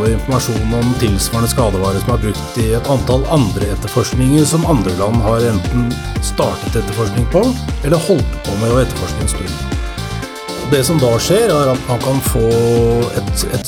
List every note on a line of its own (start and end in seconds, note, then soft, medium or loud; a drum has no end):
0.00 0.21 C4 loud
0.00 0.22 D4 medium
0.00 0.32 D4 loud
0.00 0.22 F4 medium
0.00 0.22 A4 medium
0.00 4.09 D5 medium
0.00 7.90 F5 medium
0.00 4.08 C6 medium
0.06 0.22 D2 loud
0.06 kick loud
0.06 closed hi-hat medium
0.06 tambourine soft
0.19 closed hi-hat medium
0.31 0.39 D2 loud
0.31 0.43 F3 medium
0.31 0.43 C4 medium
0.31 0.43 D4 medium
0.31 0.56 F4 loud
0.31 0.43 A4 medium
0.31 muted clean electric guitar stroke soft
0.31 open hi-hat loud
0.31 tambourine medium
0.45 muted picked electric bass stroke soft
0.45 tambourine soft
0.56 0.87 D2 medium
0.56 0.80 F4 loud
0.56 kick loud
0.56 snare loud
0.56 tambourine soft
0.69 1.04 F3 medium
0.69 1.04 C4 medium
0.69 1.04 D4 medium
0.69 1.05 G4 medium
0.69 muted clean electric guitar stroke soft
0.69 closed hi-hat soft
0.69 tambourine soft
0.82 1.01 C4 medium
0.82 1.01 D4 medium
0.82 1.02 F4 medium
0.82 1.34 G4 loud
0.82 1.02 A4 medium
0.82 open hi-hat loud
0.82 tambourine medium
0.96 1.25 D2 loud
0.96 closed hi-hat medium
0.96 tambourine soft
1.07 1.25 F3 medium
1.07 1.26 C4 medium
1.07 1.26 D4 medium
1.07 1.26 D5 loud
1.07 kick loud
1.07 closed hi-hat medium
1.07 tambourine soft
1.20 1.33 C4 loud
1.20 1.33 D4 medium
1.20 1.33 F4 loud
1.20 1.33 A4 loud
1.20 closed hi-hat soft
1.20 tambourine soft
1.33 1.41 D2 medium
1.33 1.85 F4 loud
1.33 open hi-hat loud
1.33 tambourine medium
1.46 1.54 C2 medium
1.46 muted clean electric guitar stroke soft
1.46 closed hi-hat medium
1.46 tambourine soft
1.58 1.76 F3 medium
1.58 1.83 C4 medium
1.58 1.76 C4 medium
1.58 1.84 D4 medium
1.58 1.77 D4 medium
1.58 1.84 F4 medium
1.58 1.84 A4 medium
1.58 1.77 C5 medium
1.58 kick loud
1.58 snare loud
1.58 closed hi-hat medium
1.58 tambourine soft
1.72 closed hi-hat medium
1.83 1.92 A1 medium
1.83 2.08 G4 loud
1.83 open hi-hat medium
1.83 tambourine medium
1.97 2.04 A1 loud
1.97 closed hi-hat medium
1.97 tambourine soft
2.08 2.25 D2 loud
2.08 2.22 C4 loud
2.08 2.22 D4 medium
2.08 2.23 F4 loud
2.08 2.36 F4 loud
2.08 2.23 A4 loud
2.08 kick loud
2.08 closed hi-hat medium
2.08 tambourine soft
2.22 closed hi-hat medium
2.34 2.43 D2 loud
2.34 2.46 F3 medium
2.34 3.11 C4 medium
2.34 2.46 C4 medium
2.34 2.47 D4 medium
2.34 2.47 A4 medium
2.34 muted clean electric guitar stroke soft
2.34 open hi-hat loud
2.34 tambourine medium
2.48 tambourine soft
2.59 2.85 D2 medium
2.59 kick loud
2.59 snare loud
2.59 closed hi-hat medium
2.59 tambourine soft
2.73 3.08 F3 medium
2.73 3.08 C4 medium
2.73 3.08 D4 medium
2.73 3.08 G4 medium
2.73 muted clean electric guitar stroke soft
2.73 closed hi-hat medium
2.73 tambourine soft
2.85 3.05 C4 medium
2.85 3.05 D4 medium
2.85 3.05 F4 medium
2.85 3.05 A4 loud
2.85 3.09 F5 medium
2.85 open hi-hat loud
2.85 tambourine medium
2.99 3.14 D2 loud
2.99 closed hi-hat medium
2.99 tambourine soft
3.10 3.29 F3 medium
3.10 3.29 C4 medium
3.10 3.29 D4 medium
3.10 3.29 D5 medium
3.10 3.34 E5 medium
3.10 kick loud
3.10 closed hi-hat loud
3.10 tambourine soft
3.24 3.36 C4 loud
3.24 3.36 D4 loud
3.24 3.36 F4 loud
3.24 3.36 C5 loud
3.24 closed hi-hat soft
3.24 tambourine soft
3.36 3.67 A1 medium
3.36 3.60 F5 medium
3.36 open hi-hat loud
3.36 tambourine medium
3.49 muted clean electric guitar stroke soft
3.49 closed hi-hat medium
3.49 tambourine soft
3.61 3.80 F3 medium
3.61 3.87 C4 medium
3.61 3.80 C4 medium
3.61 3.87 D4 medium
3.61 3.80 D4 medium
3.61 3.87 F4 medium
3.61 3.87 C5 medium
3.61 3.80 C5 medium
3.61 3.85 F5 medium
3.61 kick loud
3.61 snare loud
3.61 closed hi-hat medium
3.75 3.82 A1 medium
3.75 closed hi-hat medium
3.75 tambourine soft
3.87 4.39 G4 loud
3.87 4.10 G5 medium
3.87 open hi-hat loud
3.87 tambourine medium
4.01 closed hi-hat soft
4.01 tambourine soft
4.11 4.28 G2 loud
4.11 4.26 A#3 loud
4.11 4.26 F4 medium
4.11 4.26 G4 loud
4.11 4.26 A4 loud
4.11 7.90 G5 medium
4.11 kick loud
4.11 closed hi-hat medium
4.11 tambourine soft
4.26 closed hi-hat medium
4.37 4.46 G2 loud
4.37 4.49 G3 medium
4.37 4.50 A#3 medium
4.37 4.65 F4 loud
4.37 4.50 F4 medium
4.37 4.50 A4 medium
4.37 muted clean electric guitar stroke soft
4.37 open hi-hat loud
4.37 tambourine medium
4.51 muted picked electric bass stroke soft
4.51 tambourine soft
4.63 4.94 G2 loud
4.63 4.90 C4 loud
4.63 kick loud
4.63 snare loud
4.63 tambourine soft
4.76 5.11 G3 medium
4.76 5.11 A#3 medium
4.76 5.11 F4 medium
4.76 5.11 G4 medium
4.76 muted clean electric guitar stroke soft
4.76 closed hi-hat medium
4.76 tambourine soft
4.88 5.08 A#3 medium
4.88 5.13 D4 loud
4.88 5.08 F4 medium
4.88 5.08 G4 medium
4.88 5.08 A4 medium
4.88 open hi-hat loud
4.88 tambourine medium
5.02 5.32 G2 loud
5.02 closed hi-hat medium
5.02 tambourine soft
5.14 5.32 G3 medium
5.14 5.32 A#3 medium
5.14 5.41 C4 medium
5.14 5.33 F4 medium
5.14 5.33 C5 medium
5.14 kick loud
5.14 closed hi-hat medium
5.14 tambourine soft
5.27 5.39 A#3 loud
5.27 5.39 F4 medium
5.27 5.39 G4 loud
5.27 5.40 A4 loud
5.27 closed hi-hat soft
5.27 tambourine soft
5.39 5.48 G2 medium
5.39 5.67 D4 loud
5.39 open hi-hat loud
5.39 tambourine medium
5.52 5.60 F2 medium
5.52 muted clean electric guitar stroke soft
5.52 closed hi-hat medium
5.52 tambourine soft
5.64 5.83 G3 medium
5.64 5.90 A#3 medium
5.64 5.83 A#3 medium
5.64 5.90 F4 medium
5.64 5.90 F4 loud
5.64 5.83 F4 medium
5.64 5.90 G4 medium
5.64 5.90 A4 medium
5.64 5.84 A#4 medium
5.64 kick loud
5.64 snare loud
5.64 closed hi-hat medium
5.64 tambourine soft
5.78 closed hi-hat soft
5.90 5.99 D2 medium
5.90 6.17 F4 loud
5.90 open hi-hat medium
5.90 tambourine medium
6.04 6.11 G1 medium
6.04 closed hi-hat medium
6.04 tambourine soft
6.15 6.32 G2 loud
6.15 6.29 A#3 loud
6.15 6.29 F4 loud
6.15 7.68 G4 loud
6.15 6.29 G4 medium
6.15 6.29 A#4 loud
6.15 kick loud
6.15 closed hi-hat medium
6.15 tambourine medium
6.29 closed hi-hat medium
6.40 6.49 G2 loud
6.40 6.53 G3 medium
6.40 6.53 A#3 medium
6.40 6.53 F4 medium
6.40 6.53 A4 medium
6.40 muted clean electric guitar stroke soft
6.40 open hi-hat loud
6.40 tambourine medium
6.55 muted picked electric bass stroke soft
6.55 tambourine soft
6.67 6.92 G2 medium
6.67 kick loud
6.67 snare loud
6.67 closed hi-hat medium
6.67 tambourine soft
6.80 7.14 G3 medium
6.80 7.14 A#3 medium
6.80 7.15 F4 medium
6.80 7.15 G4 medium
6.80 muted clean electric guitar stroke soft
6.80 closed hi-hat medium
6.80 tambourine soft
6.91 7.11 A#3 loud
6.91 7.11 F4 medium
6.91 7.12 G4 medium
6.91 7.12 A4 loud
6.91 muted picked electric bass stroke soft
6.91 open hi-hat loud
6.91 tambourine medium
7.06 7.20 G2 loud
7.06 closed hi-hat medium
7.06 tambourine soft
7.17 7.36 G3 medium
7.17 7.36 A#3 medium
7.17 7.36 F4 medium
7.17 7.36 C5 medium
7.17 kick loud
7.17 closed hi-hat medium
7.17 tambourine soft
7.31 7.43 A#3 loud
7.31 7.43 F4 medium
7.31 7.43 G4 loud
7.31 7.43 A4 loud
7.31 closed hi-hat medium
7.31 tambourine soft
7.43 7.73 D2 medium
7.43 open hi-hat loud
7.43 tambourine medium
7.56 muted clean electric guitar stroke soft
7.56 closed hi-hat medium
7.56 tambourine soft
7.68 7.86 G3 medium
7.68 7.93 A#3 medium
7.68 7.87 A#3 medium
7.68 7.93 F4 medium
7.68 7.87 F4 medium
7.68 7.93 G4 medium
7.68 7.93 A4 loud
7.68 7.87 A#4 medium
7.68 kick loud
7.68 snare loud
7.68 closed hi-hat medium
7.68 tambourine soft
7.82 7.89 G1 medium
7.82 closed hi-hat medium
7.82 tambourine soft
7.93 8.35 C4 loud
7.93 8.46 D4 loud
7.93 8.35 D4 medium
7.93 8.35 F4 medium
7.93 12.22 A4 medium
7.93 8.35 A4 medium
7.93 12.22 D5 medium
7.93 13.62 F5 medium
7.93 12.22 C6 medium
7.93 open hi-hat loud
7.93 tambourine medium
8.07 closed hi-hat medium
8.07 tambourine soft
8.19 8.35 D2 loud
8.19 kick loud
8.19 closed hi-hat medium
8.19 tambourine soft
8.33 closed hi-hat medium
8.44 8.53 D2 loud
8.44 8.56 F3 medium
8.44 8.56 C4 medium
8.44 8.56 D4 medium
8.44 8.70 F4 loud
8.44 8.57 A4 medium
8.44 muted clean electric guitar stroke soft
8.44 open hi-hat loud
8.44 tambourine loud
8.58 muted picked electric bass stroke soft
8.58 tambourine soft
8.70 9.00 D2 medium
8.70 8.94 F4 loud
8.70 kick loud
8.70 snare loud
8.70 closed hi-hat medium
8.70 tambourine medium
8.83 9.18 F3 medium
8.83 9.18 C4 medium
8.83 9.18 D4 medium
8.83 9.18 G4 loud
8.83 muted clean electric guitar stroke soft
8.83 closed hi-hat medium
8.83 tambourine soft
8.95 9.15 C4 medium
8.95 9.15 D4 medium
8.95 9.15 F4 medium
8.95 9.23 G4 loud
8.95 9.15 C5 loud
8.95 open hi-hat loud
8.95 tambourine medium
9.09 9.39 D2 loud
9.09 closed hi-hat medium
9.09 tambourine soft
9.20 9.39 F3 medium
9.20 9.39 C4 medium
9.20 9.39 D4 medium
9.20 9.48 A4 loud
9.20 9.39 D5 medium
9.20 kick loud
9.20 closed hi-hat loud
9.20 tambourine soft
9.34 9.46 C4 loud
9.34 9.46 D4 medium
9.34 9.46 F4 loud
9.34 9.46 G4 loud
9.34 closed hi-hat soft
9.34 tambourine soft
9.46 9.55 D2 medium
9.46 9.99 F4 loud
9.46 open hi-hat loud
9.46 tambourine medium
9.59 9.67 C2 medium
9.59 muted clean electric guitar stroke soft
9.59 closed hi-hat medium
9.59 tambourine soft
9.71 9.90 F3 medium
9.71 9.90 C4 medium
9.71 9.97 C4 medium
9.71 9.90 D4 medium
9.71 9.97 D4 medium
9.71 9.97 F4 medium
9.71 9.97 A4 medium
9.71 9.90 C5 medium
9.71 kick loud
9.71 snare loud
9.71 closed hi-hat medium
9.71 tambourine soft
9.86 closed hi-hat medium
9.97 10.05 A1 medium
9.97 10.22 G4 loud
9.97 open hi-hat medium
9.97 tambourine medium
10.10 10.18 A1 medium
10.10 closed hi-hat medium
10.10 tambourine soft
10.22 10.36 C4 loud
10.22 10.36 D4 medium
10.22 10.36 F4 medium
10.22 12.02 A4 loud
10.22 10.36 C5 loud
10.22 closed hi-hat medium
10.22 tambourine soft
10.36 closed hi-hat medium
10.36 tambourine soft
10.47 10.60 F3 medium
10.47 10.60 C4 medium
10.47 10.60 D4 medium
10.47 10.60 A4 medium
10.47 muted clean electric guitar stroke soft
10.47 open hi-hat loud
10.47 tambourine medium
10.61 closed hi-hat medium
10.61 tambourine soft
10.73 snare loud
10.73 closed hi-hat loud
10.73 tambourine soft
10.86 11.21 F3 medium
10.86 11.21 C4 medium
10.86 11.22 D4 medium
10.86 11.22 G4 medium
10.86 muted clean electric guitar stroke soft
10.86 closed hi-hat medium
10.86 tambourine soft
10.98 11.18 C4 medium
10.98 11.18 D4 medium
10.98 11.18 F4 medium
10.98 11.19 A4 medium
10.98 open hi-hat loud
10.98 tambourine medium
11.12 closed hi-hat medium
11.12 tambourine soft
11.24 11.42 F3 medium
11.24 11.42 C4 medium
11.24 11.43 D4 medium
11.24 11.43 D5 medium
11.24 closed hi-hat loud
11.24 tambourine soft
11.38 11.50 C4 medium
11.38 11.50 D4 medium
11.38 11.50 F4 loud
11.38 11.50 A4 loud
11.38 closed hi-hat medium
11.38 tambourine soft
11.49 open hi-hat loud
11.49 tambourine medium
11.63 muted clean electric guitar stroke soft
11.63 closed hi-hat medium
11.63 tambourine soft
11.74 11.93 F3 medium
11.74 12.00 C4 medium
11.74 11.93 C4 medium
11.74 11.93 D4 medium
11.74 12.01 D4 medium
11.74 12.01 F4 medium
11.74 12.01 A4 medium
11.74 11.94 C5 medium
11.74 snare loud
11.74 closed hi-hat loud
11.74 tambourine soft
11.89 closed hi-hat medium
11.89 tambourine soft
12.00 12.51 G4 loud
12.00 snare medium
12.00 open hi-hat loud
12.00 tambourine medium
12.14 snare medium
12.14 closed hi-hat medium
12.14 tambourine soft
12.25 12.42 G2 loud
12.25 12.39 A#3 loud
12.25 12.40 F4 medium
12.25 12.40 G4 medium
12.25 13.62 A4 medium
12.25 12.40 A4 loud
12.25 13.62 G5 medium
12.25 kick loud
12.25 closed hi-hat medium
12.25 tambourine soft
12.40 closed hi-hat medium
12.51 12.60 G2 loud
12.51 12.63 G3 medium
12.51 12.63 A#3 medium
12.51 12.63 F4 medium
12.51 12.79 F4 loud
12.51 12.63 A4 medium
12.51 muted clean electric guitar stroke soft
12.51 open hi-hat loud
12.51 tambourine medium
12.51 high conga medium
12.65 muted picked electric bass stroke soft
12.65 tambourine soft
12.76 13.07 G2 medium
12.76 13.02 C4 medium
12.76 kick loud
12.76 snare loud
12.76 tambourine soft
12.90 13.25 G3 medium
12.90 13.25 A#3 medium
12.90 13.25 F4 medium
12.90 13.25 G4 medium
12.90 muted clean electric guitar stroke soft
12.90 closed hi-hat soft
12.90 tambourine soft
13.02 13.22 A#3 medium
13.02 13.14 D4 medium
13.02 13.22 F4 medium
13.02 13.22 G4 medium
13.02 13.22 A4 medium
13.02 open hi-hat medium
13.02 tambourine medium
13.02 high conga medium
13.16 13.46 G2 loud
13.16 closed hi-hat medium
13.16 tambourine soft
13.16 low conga medium
13.27 13.46 G3 medium
13.27 13.46 A#3 medium
13.27 13.55 C4 medium
13.27 13.46 F4 medium
13.27 13.46 C5 medium
13.27 kick loud
13.27 closed hi-hat medium
13.27 tambourine soft
13.40 13.53 A#3 loud
13.40 13.53 F4 medium
13.40 13.53 G4 loud
13.40 13.53 A4 loud
13.40 closed hi-hat soft
13.40 tambourine soft
13.40 high conga medium
13.53 13.61 G2 medium
13.53 13.62 D4 loud
13.53 open hi-hat loud
13.53 tambourine medium
13.53 low conga loud